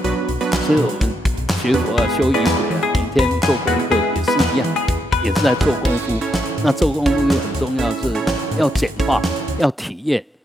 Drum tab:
CC |----------------|----------------|----------------|x---------------|
HH |x-xx--xxx-xx--xx|x-xx--oxx-xx--xx|x-xx--xxx-xx--ox|-xxx-xxxxxxx-xxx|
CP |----x-------x---|----x-------x---|----x-------x---|----------------|
SD |----o-------o---|----o-------o---|----o-------o---|----o-------o---|
BD |--------o-o-----|o-------o-o-----|--------o-o---o-|o-------o-o-----|

CC |----------------|
HH |xxxx-xxxxxxx-xxx|
CP |----------------|
SD |----o-------o---|
BD |--------o-o-----|